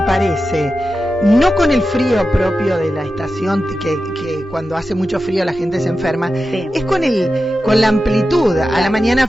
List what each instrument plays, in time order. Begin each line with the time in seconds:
Already playing: tenor saxophone G4
0.04 bass clarinet F2, alto saxophone G#4, clarinet F5
0.92 tenor saxophone F4, alto saxophone A#4, clarinet D5
1.36 tenor saxophone G4, alto saxophone G#4
1.83 bass clarinet G#2, alto saxophone G4, tenor saxophone G#4, clarinet C5
2.30 alto saxophone F4
2.77 bass clarinet G2, alto saxophone D#4, tenor saxophone G4, clarinet G4
4.75 bass clarinet G2, alto saxophone F4
5.75 bass clarinet C3, tenor saxophone C4, alto saxophone G4, clarinet D#5
6.26 bass clarinet C3, tenor saxophone C4, clarinet D#5
6.75 bass clarinet C3, tenor saxophone C4, alto saxophone C5, clarinet D#5
7.20 bass clarinet C3, tenor saxophone C4, clarinet D#5
7.62 bass clarinet C3, tenor saxophone C4, alto saxophone G#4, clarinet D#5
8.07 bass clarinet C3, tenor saxophone C4, clarinet D#5
8.51 bass clarinet D#2, tenor saxophone C4, alto saxophone G4, clarinet G5
8.95 bass clarinet D#2, tenor saxophone C4, clarinet G5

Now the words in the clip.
parece, no con el frío propio de la estación, que, que cuando hace mucho frío la gente se enferma, es con el con la amplitud, a la mañana